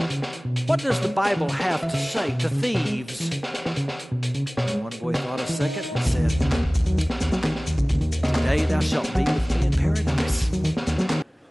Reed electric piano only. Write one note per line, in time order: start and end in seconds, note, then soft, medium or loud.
0.10 0.19 C#3 medium
0.45 0.67 B2 medium
0.68 0.77 C#3 medium
0.91 1.02 B2 medium
1.02 1.11 G#3 medium
1.37 1.48 E3 medium
1.48 1.53 C#3 medium
1.82 1.88 E3 medium
1.94 2.02 C#3 medium
2.28 2.50 B2 medium
2.51 2.60 C#3 medium
2.74 2.85 B2 medium
2.86 2.94 G#3 medium
3.20 3.31 E3 medium
3.32 3.37 C#3 medium
3.66 3.71 E3 medium
3.77 3.86 C#3 medium
4.12 4.34 B2 medium
4.35 4.43 C#3 medium
4.57 4.68 B2 medium
4.69 4.77 G#3 medium
5.03 5.14 E3 medium
5.15 5.20 C#3 medium
5.49 5.54 E3 medium
5.60 5.69 C#3 medium
5.95 6.06 B2 medium
6.18 6.26 D#3 medium
6.41 6.52 C#3 medium
6.52 6.61 A#3 medium
6.87 6.97 F#3 medium
6.98 7.03 D#3 medium
7.33 7.37 F#3 loud
7.44 7.52 D#3 medium
7.78 8.00 C#3 medium
8.01 8.09 D#3 medium
8.24 8.35 C#3 medium
8.35 8.44 A#3 medium
8.70 8.81 F#3 medium
8.81 8.86 D#3 medium
9.15 9.20 F#3 loud
9.27 9.35 D#3 medium
9.61 9.83 C#3 medium
9.84 9.93 D#3 medium
10.07 10.18 C#3 medium
10.18 10.27 A#3 medium
10.53 10.64 F#3 medium
10.64 10.69 D#3 medium
10.98 11.04 F#3 medium
11.10 11.18 D#3 medium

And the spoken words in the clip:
what does the Bible have to say to thieves? And one boy thought a second and said, Today thou shalt be with me in paradise.